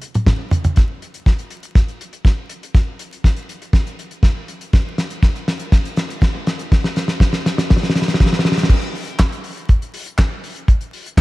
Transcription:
0.01 closed hi-hat
0.14 closed hi-hat, mid tom
0.27 kick, snare, closed hi-hat, mid tom
0.51 closed hi-hat, mid tom
0.64 closed hi-hat, mid tom
0.76 kick, snare, closed hi-hat
1.02 closed hi-hat
1.14 closed hi-hat
1.26 kick, snare, closed hi-hat
1.39 closed hi-hat
1.50 closed hi-hat
1.63 closed hi-hat
1.75 kick, snare, closed hi-hat
1.88 closed hi-hat
2.01 closed hi-hat
2.13 closed hi-hat
2.25 kick, snare, closed hi-hat
2.50 closed hi-hat
2.63 closed hi-hat
2.75 kick, snare, closed hi-hat
2.99 closed hi-hat
3.13 closed hi-hat
3.24 kick, snare, closed hi-hat
3.36 closed hi-hat
3.49 closed hi-hat
3.62 closed hi-hat
3.73 kick, snare, closed hi-hat
3.87 closed hi-hat
3.99 closed hi-hat
4.11 closed hi-hat
4.23 kick, snare, closed hi-hat
4.48 closed hi-hat
4.61 closed hi-hat
4.73 kick, snare, closed hi-hat
4.98 snare, closed hi-hat
5.10 closed hi-hat
5.22 kick, snare, closed hi-hat
5.36 closed hi-hat
5.48 snare, closed hi-hat
5.59 closed hi-hat
5.72 kick, snare, closed hi-hat
5.85 closed hi-hat
5.97 snare, closed hi-hat
6.10 closed hi-hat
6.22 kick, snare, closed hi-hat
6.47 snare, closed hi-hat
6.59 closed hi-hat
6.72 kick, snare, closed hi-hat
6.84 snare
6.96 snare, closed hi-hat
7.08 snare, closed hi-hat
7.20 kick, snare, closed hi-hat
7.33 snare, closed hi-hat
7.46 snare, closed hi-hat
7.58 snare, closed hi-hat
7.70 kick, snare, closed hi-hat
7.77 snare
7.83 snare, closed hi-hat
7.90 snare
7.96 snare, closed hi-hat
8.02 snare
8.08 snare, closed hi-hat
8.14 snare
8.20 kick, snare, closed hi-hat
8.26 snare
8.33 snare
8.39 snare
8.45 snare, closed hi-hat
8.52 snare
8.57 snare, closed hi-hat
8.63 snare
8.69 kick, closed hi-hat, crash
8.82 closed hi-hat
8.95 open hi-hat
9.07 closed hi-hat
9.19 kick, snare, clap, closed hi-hat
9.32 closed hi-hat
9.44 open hi-hat
9.57 closed hi-hat
9.69 kick, closed hi-hat
9.82 closed hi-hat
9.94 open hi-hat
10.06 closed hi-hat
10.18 kick, snare, clap, closed hi-hat
10.44 open hi-hat
10.56 closed hi-hat
10.68 kick, closed hi-hat
10.81 closed hi-hat
10.93 open hi-hat
11.06 closed hi-hat

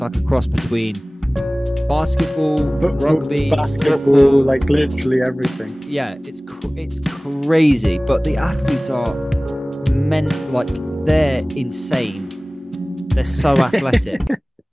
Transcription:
Already playing: F3 F#3 C#4
0.01 shaker
0.14 C#2, closed hi-hat, shaker
0.42 shaker
0.55 snare, shaker
0.82 shaker
0.95 closed hi-hat, shaker
1.23 B1
1.36 A#1 F4 C#5, shaker
1.65 shaker
1.77 closed hi-hat, shaker
2.04 C2
2.17 F4 C#5, snare, shaker
2.43 shaker
2.57 A#1 C#3 G#3 C4 C#4 A#4, closed hi-hat, shaker
2.94 G4
2.98 C#4 G#4, shaker
3.24 shaker
3.37 G#1, closed hi-hat, shaker
3.66 shaker
3.78 C#4 A#4, snare, shaker
4.06 shaker
4.18 E2 A#3 F#4, closed hi-hat, shaker
4.61 D#2 F#3 C#4 F4, shaker
4.90 shaker
5.01 closed hi-hat, shaker
5.25 shaker
5.42 snare, shaker
5.68 shaker
5.82 closed hi-hat, shaker
6.07 shaker
6.24 shaker
6.48 shaker
6.62 C#2, closed hi-hat, shaker
6.90 shaker
7.03 snare, shaker
7.31 shaker
7.43 closed hi-hat, shaker
7.67 B1, shaker
7.84 A#1 F4 C#5, kick, shaker
8.14 shaker
8.25 C#3 G#3 C5, closed hi-hat, shaker
8.52 C2
8.65 F4 C#5, snare, shaker
8.92 shaker
9.04 A#1 C#4 A#4, closed hi-hat, shaker
9.32 kick
9.42 G#4 A#4
9.47 C#4, shaker
9.72 shaker
9.86 G#1, kick, closed hi-hat, shaker
10.14 shaker
10.26 A#4, shaker
10.30 C#4, snare
10.55 shaker
10.66 E2 F#4, closed hi-hat, shaker
10.71 A#3
11.09 D#2 F#3 C#4 F4, kick, shaker
11.38 shaker
11.50 closed hi-hat, shaker
11.91 snare, shaker
12.17 shaker
12.31 closed hi-hat, shaker
12.73 F3 F#3 C#4, shaker
12.98 shaker
13.10 C#2, kick, closed hi-hat, shaker
13.39 shaker
13.53 snare, shaker
13.81 shaker
13.93 kick, closed hi-hat, shaker
14.20 B1

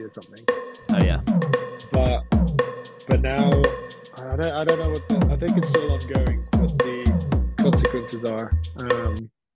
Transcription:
0.22 cabasa
0.37 cabasa
0.48 cross-stick, cabasa
0.75 cabasa
0.89 mid tom, cabasa
1.01 kick, cabasa
1.27 mid tom, cabasa
1.42 cross-stick, cabasa
1.53 cross-stick, cabasa
1.80 cabasa
1.94 kick, cabasa
2.06 kick, cabasa
2.32 kick, mid tom, cabasa
2.47 cabasa
2.59 cross-stick, cabasa
2.85 cabasa
3.00 cabasa
3.11 kick, cabasa
3.38 mid tom, cabasa
3.52 kick, cross-stick, cabasa
3.64 cross-stick, cabasa
3.90 cabasa
4.05 cabasa
4.17 cabasa
4.31 udu
4.43 cabasa
4.57 cabasa
4.69 cross-stick, cabasa
4.83 udu
4.95 cabasa
5.10 mid tom, cabasa
5.21 kick, cabasa
5.48 mid tom, cabasa
5.63 cross-stick, cabasa
5.74 cross-stick, cabasa
5.88 udu
6.01 cabasa
6.15 kick, cabasa
6.27 kick, cabasa
6.53 kick, mid tom, cabasa
6.68 cabasa
6.80 cross-stick, cabasa
7.06 mid tom, udu, cabasa
7.20 cabasa
7.32 kick, cabasa
7.59 mid tom, cabasa
7.73 kick, cross-stick, cabasa
7.85 cross-stick, cabasa
8.11 cabasa
8.26 cabasa
8.38 cabasa
8.51 udu
8.64 cabasa
8.79 cabasa
8.90 cross-stick, cabasa
9.05 udu

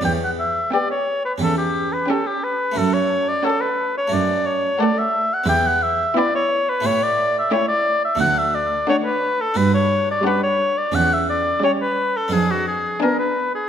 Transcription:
0.01 E2 B3 G4 G5
0.24 F#5
0.39 E5
0.72 B3 G4 D5 G5
0.91 C#5
1.25 B4
1.38 E2 C#4 G4
1.43 A4
1.58 G4
1.93 B4
2.08 C#4 G4 A4 G5
2.27 G4
2.44 B4
2.72 A3 C#4 F#4
2.76 F#2 A4
2.93 C#5
3.29 D5
3.44 C#4 A4 F#5
3.61 B4
3.97 C#5
4.07 A3 F#4
4.12 F#2 D5
4.46 C#5
4.80 A3 A4 D5 F#5
4.99 E5
5.34 F#5
5.44 B3 E4 G4
5.48 E2 G5
5.67 F#5
5.83 E5
6.16 B3 E4 D5 G5
6.35 C#5
6.69 B4
6.80 A3 E4 G4
6.85 A2 C#5
7.03 D5
7.39 E5
7.52 A3 E4 C#5 G5
7.69 D5
8.05 E5
8.15 A3 D4 F#4
8.20 D2 F#5
8.38 E5
8.55 D5
8.89 A3 D4 C#5 F#5
9.05 B4
9.41 A4
9.54 G2 D4 F#4 B4
9.74 C#5
10.11 D5
10.25 G3 D4 B4 F#5
10.43 C#5
10.78 D5
10.92 E2 C#4 G4 F#5
11.13 E5
11.30 D5
11.62 G3 C#4 C#5 G5
11.82 B4
12.17 A4
12.28 F2 B3 D4 G#4
12.32 F2 G#4
12.51 F#4
12.68 G#4
13.01 B3 D4 A#4 G#5
13.19 B4
13.55 G#4

